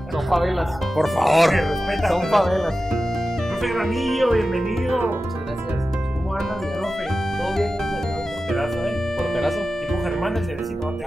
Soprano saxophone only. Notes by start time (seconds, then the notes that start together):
Already playing: C5
0.81 C5
1.05 D5
1.29 E5
1.53 G5
2.00 F5
2.24 E5
2.40 E5
2.48 D5
2.70 F5
3.39 D5
3.62 A#4
6.39 C5
6.62 D5
6.84 E5
7.07 G5
7.56 F5
7.79 G5
8.03 F5
8.26 E5
8.51 D5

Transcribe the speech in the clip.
Son favelas. Por Se favor. respeta. Son favelas. Profe Granillo, bienvenido. Muchas gracias. Muchas ¿Cómo anda mi profe? Todo bien, gracias a Dios. Porterazo, ¿eh? Porterazo. Tipo Germán, el de vecino. No, te...